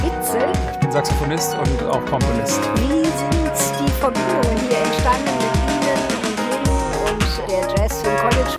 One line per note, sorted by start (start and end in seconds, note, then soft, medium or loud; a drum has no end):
0.00 0.22 D#3 loud
0.00 2.19 D#3 medium
0.00 0.87 F#3 medium
0.00 2.17 F#3 medium
0.00 0.87 B3 medium
0.00 2.19 B3 medium
0.00 0.87 D#4 medium
0.00 2.19 F#4 medium
0.00 0.88 B4 medium
0.00 0.38 F#5 loud
0.00 riser medium
0.13 0.24 D#4 medium
0.26 0.73 F#2 loud
0.26 muted clean electric guitar stroke soft
0.26 closed hi-hat medium
0.40 0.49 D#4 medium
0.40 0.52 F#4 loud
0.40 0.84 F#5 loud
0.54 0.65 D#4 medium
0.54 muted clean electric guitar stroke soft
0.54 kick loud
0.54 snare medium
0.54 closed hi-hat medium
0.68 0.77 C#4 medium
0.82 1.98 D#3 loud
0.82 0.91 F#4 medium
0.82 1.39 G#5 loud
0.82 closed hi-hat medium
0.96 1.07 B5 medium
1.10 muted clean electric guitar stroke soft
1.10 kick loud
1.10 snare medium
1.10 closed hi-hat medium
1.24 1.33 D#4 medium
1.37 1.47 C#4 medium
1.37 1.67 F#5 loud
1.37 1.49 B5 medium
1.37 closed hi-hat medium
1.51 1.63 F#6 medium
1.65 1.77 F#3 medium
1.65 2.20 B4 loud
1.65 kick loud
1.65 snare medium
1.65 closed hi-hat medium
1.79 1.88 A#3 medium
1.79 1.90 D#4 medium
1.93 2.15 F#3 medium
1.93 2.15 B3 medium
1.93 2.15 D#4 medium
1.93 2.15 B4 medium
1.93 muted clean electric guitar stroke soft
1.93 closed hi-hat medium
2.07 2.16 G#3 medium
2.07 2.18 F#4 loud
2.21 4.13 C#3 medium
2.21 2.44 C#3 loud
2.21 4.13 F3 medium
2.21 3.10 G#3 medium
2.21 4.13 G#3 medium
2.21 2.32 G#3 medium
2.21 3.10 C#4 medium
2.21 2.30 C#4 medium
2.21 4.13 F4 medium
2.21 3.10 F4 medium
2.21 2.60 C#5 loud
2.21 3.10 C#5 medium
2.21 kick loud
2.21 snare medium
2.21 closed hi-hat medium
2.21 shaker medium
2.35 2.46 F4 medium
2.35 shaker soft
2.49 2.95 G#2 loud
2.49 muted clean electric guitar stroke soft
2.49 snare medium
2.49 open hi-hat medium
2.49 shaker soft
2.62 2.72 D#4 medium
2.62 2.74 G#4 loud
2.62 3.06 C#5 loud
2.62 shaker medium
2.76 2.88 F4 medium
2.76 muted clean electric guitar stroke soft
2.76 kick loud
2.76 snare medium
2.76 closed hi-hat medium
2.76 shaker medium
2.90 3.00 C#4 medium
2.90 shaker medium
3.04 3.97 C#3 medium
3.04 3.14 F4 medium
3.04 3.61 D#5 loud
3.04 snare medium
3.04 open hi-hat medium
3.04 shaker soft
3.18 3.29 C#6 medium
3.18 shaker medium
3.32 muted clean electric guitar stroke soft
3.32 kick loud
3.32 snare medium
3.32 closed hi-hat medium
3.32 shaker medium
3.46 3.55 D#4 medium
3.46 shaker medium
3.60 3.69 C#4 medium
3.60 3.87 C#5 medium
3.60 3.71 C#6 medium
3.60 snare medium
3.60 open hi-hat medium
3.60 shaker medium
3.73 3.85 G#6 medium
3.73 shaker medium
3.87 3.99 G#3 medium
3.87 4.44 C5 medium
3.87 kick loud
3.87 snare medium
3.87 closed hi-hat medium
3.87 shaker medium
4.01 4.11 A#3 medium
4.01 4.13 F4 medium
4.01 shaker medium
4.15 6.63 C3 medium
4.15 4.62 C3 loud
4.15 5.04 G#3 medium
4.15 6.63 G#3 medium
4.15 6.63 A#3 medium
4.15 5.04 C4 medium
4.15 6.63 D#4 medium
4.15 5.04 D#4 medium
4.15 5.04 A#4 medium
4.15 muted clean electric guitar stroke soft
4.15 snare medium
4.15 open hi-hat medium
4.15 shaker medium
4.29 4.38 G#3 medium
4.29 4.40 G#4 loud
4.29 shaker medium
4.43 4.52 G#3 medium
4.43 4.54 A#3 medium
4.43 4.84 D#5 loud
4.43 kick loud
4.43 snare loud
4.43 closed hi-hat medium
4.43 shaker medium
4.57 4.68 D#4 medium
4.57 snare loud
4.57 shaker soft
4.71 5.17 D#3 loud
4.71 muted clean electric guitar stroke soft
4.71 snare loud
4.71 open hi-hat medium
4.71 shaker soft
4.85 4.94 D#4 medium
4.85 4.96 G#4 loud
4.85 5.28 D#5 loud
4.85 snare loud
4.85 shaker medium
4.98 5.10 D#4 medium
4.98 muted clean electric guitar stroke soft
4.98 kick loud
4.98 snare loud
4.98 closed hi-hat medium
4.98 shaker medium
5.13 5.22 C4 medium
5.13 snare loud
5.13 shaker medium
5.26 6.20 C3 loud
5.26 5.36 F#4 medium
5.26 5.83 F5 loud
5.26 snare loud
5.26 open hi-hat medium
5.26 shaker medium
5.40 5.51 C5 medium
5.40 snare loud
5.40 shaker medium
5.54 muted clean electric guitar stroke soft
5.54 kick loud
5.54 snare loud
5.54 closed hi-hat medium
5.54 shaker medium
5.68 5.77 D#4 medium
5.68 snare loud
5.68 shaker medium
5.82 5.91 C4 medium
5.82 5.93 C5 medium
5.82 6.10 D#5 medium
5.82 snare loud
5.82 open hi-hat medium
5.82 shaker medium
5.96 6.07 G#5 medium
5.96 snare loud
5.96 shaker medium
6.10 6.21 A#3 medium
6.10 snare loud
6.10 closed hi-hat medium
6.10 shaker medium
6.23 6.33 A#3 medium
6.23 6.35 D#4 medium
6.23 snare loud
6.23 shaker medium
6.37 6.60 G#3 medium
6.37 6.60 C4 medium
6.37 6.60 D#4 medium
6.37 6.60 A#4 loud
6.37 muted clean electric guitar stroke soft
6.37 open hi-hat medium
6.37 shaker medium
6.51 6.61 G#3 medium
6.51 6.63 G#4 loud
6.51 shaker medium
6.65 7.12 D#3 loud
6.65 6.75 D#4 medium
6.65 7.54 F#4 medium
6.65 6.87 A#4 loud
6.65 7.54 A#4 medium
6.65 kick loud
6.65 closed hi-hat medium
6.65 crash loud
6.65 impact medium
6.65 shaker medium
6.79 muted clean electric guitar stroke soft
6.79 closed hi-hat soft
6.79 shaker soft
6.93 7.02 C#4 medium
6.93 7.14 G#4 medium
6.93 open hi-hat medium
6.93 shaker medium
7.07 clap medium
7.07 closed hi-hat medium
7.07 shaker medium
7.21 7.50 D#3 loud
7.21 7.30 D#4 medium
7.21 7.32 A#4 medium
7.21 kick loud
7.21 snare loud
7.21 clap loud
7.21 closed hi-hat medium
7.21 shaker medium
7.35 muted clean electric guitar stroke soft
7.35 closed hi-hat medium
7.35 shaker medium
7.49 7.83 A#2 loud
7.49 open hi-hat medium
7.49 shaker medium
7.63 7.72 C#4 medium
7.63 7.73 D#5 medium
7.63 closed hi-hat medium
7.63 shaker medium
7.77 muted clean electric guitar stroke soft
7.77 kick loud
7.77 closed hi-hat medium
7.77 shaker medium
7.90 8.02 D#3 medium
7.90 8.00 C#4 medium
7.90 closed hi-hat medium
7.90 shaker medium
8.04 8.51 C#3 loud
8.04 8.14 D#4 medium
8.04 8.25 C#5 medium
8.04 open hi-hat medium
8.04 shaker medium
8.18 closed hi-hat medium
8.18 shaker medium
8.32 8.54 D#4 medium
8.32 8.54 F#4 medium
8.32 8.54 A#4 medium
8.32 8.56 D#5 medium
8.32 kick loud
8.32 snare medium
8.32 clap loud
8.32 closed hi-hat medium
8.32 shaker medium
8.46 8.55 C#4 medium
8.46 closed hi-hat medium
8.46 shaker medium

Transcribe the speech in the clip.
Witzel. Ich bin Saxophonist und auch Komponist. Wie sind die Verbindungen hier entstanden mit Ihnen und Lynn und der Jazz Swing College